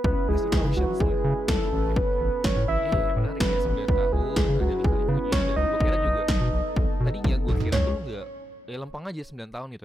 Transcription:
<<
  \new Staff \with { instrumentName = "Soft synth lead" } { \time 4/4 \key cis \minor \tempo 4 = 125 b'8 gis'4 fis'8 gis'4 a'4 | b'4 cis''8 e''4 r8 b'4 | b'8 gis'4 fis'8 gis'8 b'8 cis''8 dis''8~ | dis''2. r4 |
cis''8 r2. r8 | }
  \new Staff \with { instrumentName = "Analog polysynth" } { \time 4/4 \key cis \minor <cis' e' b'>2.~ <cis' e' b'>8 <cis' a' b'>8~ | <cis' a' b'>1 | <cis' e' b'>1 | <b dis' a'>1 |
r1 | }
  \new Staff \with { instrumentName = "Analog synth bass" } { \clef bass \time 4/4 \key cis \minor cis,16 r16 cis,16 r16 cis,16 cis16 cis,16 r16 cis,16 r16 cis16 r16 cis,16 r16 a,,8~ | a,,16 r16 a,,16 r16 a,,16 a,16 a,,16 r16 a,,16 r16 a,16 r16 a,,16 r16 a,,16 r16 | cis,16 r16 cis,16 r16 cis,16 cis16 cis,16 r16 cis,16 r16 cis16 r16 cis,16 r16 cis,16 r16 | b,,16 r16 b,,16 r16 b,,16 b,16 b,,16 r16 b,,16 r16 b,16 r16 b,,16 r16 b,,16 r16 |
cis,8 r2. r8 | }
  \new DrumStaff \with { instrumentName = "Drums" } \drummode { \time 4/4 bd4 <bd sn>4 bd4 <bd sn>4 | bd4 <bd sn>4 bd4 <bd sn>4 | bd4 <bd sn>4 bd4 <bd sn>4 | bd4 <bd sn>4 bd4 <bd tommh>8 toml16 tomfh16 |
<sn tomfh>4 r4 r4 r4 | }
>>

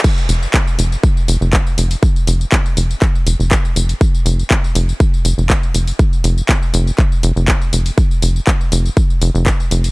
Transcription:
<<
  \new Staff \with { instrumentName = "Analog synth bass" } { \clef bass \time 4/4 \key c \minor \tempo 4 = 121 r8 f,,16 r8. f,,16 r8. f,,16 f,,16 r8 f,,16 r16 | r8 f,,16 r8. f,,16 r8. f,,16 f,,16 r8 f,,16 r16 | r8 f,,16 r8. f,,16 r8. f,,16 f,,16 r8 f,,16 r16 | r8 f,,16 r8. f,,16 r8. f,,16 f,,16 r8 f,,16 r16 |
r8 f,,16 r8. f,,16 r8. f,,16 f,,16 r8 f,,16 r16 | }
  \new DrumStaff \with { instrumentName = "Drums" } \drummode { \time 4/4 <cymc bd tamb>16 tamb16 <hho tamb>16 tamb16 <hc bd tamb>16 tamb16 <hho tamb>16 tamb16 <bd tamb>16 tamb16 <hho tamb>16 tamb16 <hc bd tamb>16 tamb16 <hho tamb>16 <hho tamb>16 | <bd tamb>16 tamb16 <hho tamb>16 tamb16 <hc bd tamb>16 tamb16 <hho tamb>16 tamb16 <hc bd tamb>16 tamb16 <hho tamb>16 tamb16 <hc bd tamb>16 tamb16 <hho tamb>16 <hho tamb>16 | <bd tamb>16 tamb16 <hho tamb>16 tamb16 <hc bd tamb>16 tamb16 <hho tamb>16 tamb16 <bd tamb>16 tamb16 <hho tamb>16 tamb16 <hc bd tamb>16 tamb16 <hho tamb>16 <hho tamb>16 | <bd tamb>16 tamb16 <hho tamb>16 tamb16 <hc bd tamb>16 tamb16 <hho tamb>16 tamb16 <hc bd tamb>16 tamb16 <hho tamb>16 tamb16 <hc bd tamb>16 tamb16 <hho tamb>16 <hho tamb>16 |
<bd tamb>16 tamb16 <hho tamb>16 tamb16 <hc bd tamb>16 tamb16 <hho tamb>16 tamb16 <bd tamb>16 tamb16 <hho tamb>16 tamb16 <hc bd tamb>16 tamb16 <hho tamb>16 <hho tamb>16 | }
>>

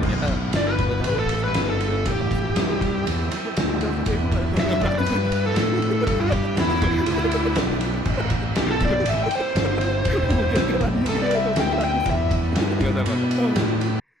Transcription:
<<
  \new Staff \with { instrumentName = "Lead electric guitar" } { \time 4/4 \key e \minor \tempo 4 = 120 r4 d''16 b'4 a'8 b'8 a'8. | g'2 r2 | r4 e''8 d''16 b'4 a'4~ a'16~ | a'16 g'8. e'2 r4 |
r4 g'16 a'16 d''8 e''16 g''16 c''4.~ | c''4. r8 a'16 d''16 e''8 g''16 e''16 g''8 | e''8 r2. r8 | }
  \new Staff \with { instrumentName = "Tonewheel organ" } { \time 4/4 \key e \minor \tuplet 3/2 { <dis' f' gis' c''>8 <d' e' g' b'>4~ } <d' e' g' b'>2. | <c' e' g' a'>1 | <d' e' g' b'>1~ | <d' e' g' b'>1 |
<c' e' g' a'>1~ | <c' e' g' a'>1 | <d' e' g' b'>1 | }
  \new Staff \with { instrumentName = "Fingered electric bass" } { \clef bass \time 4/4 \key e \minor b,,4 g,,4 a,,4 g,,4 | a,,4 c,4 e,8 r8 d,4 | e,4 fis,4 g,4 a,4 | g,4 e,4 d,4 b,,4 |
a,,4 b,,4 a,,8 r8 g,,4 | e,,4 b,,4 c,4 d,4 | e,4 g,4 b,4 a,4 | }
  \new DrumStaff \with { instrumentName = "Drums" } \drummode { \time 4/4 <cymc bd>8 <bd cymr>8 <cymr sn>8 <bd cymr>8 cymr8 cymr8 <cymr sn>8 cymr8 | <bd cymr>8 <bd cymr>8 <cymr sn>8 <bd cymr>8 cymr8 cymr8 <cymr sn>8 cymr8 | <bd cymr>8 <bd cymr>8 <cymr sn>8 <bd cymr>8 cymr8 cymr8 <cymr sn>8 cymr8 | <bd cymr>8 <bd cymr>8 <cymr sn>8 <bd cymr>8 cymr8 cymr8 <cymr sn>8 cymr8 |
<cymc bd>8 <bd cymr>8 <cymr sn>8 <bd cymr>8 cymr8 cymr8 <cymr sn>8 cymr8 | <bd cymr>8 <bd cymr>8 <cymr sn>8 <bd cymr>8 cymr8 cymr8 <cymr sn>8 cymr8 | <bd cymr>8 <bd cymr>8 <cymr sn>8 <bd cymr>8 cymr8 cymr8 <cymr sn>8 cymr8 | }
>>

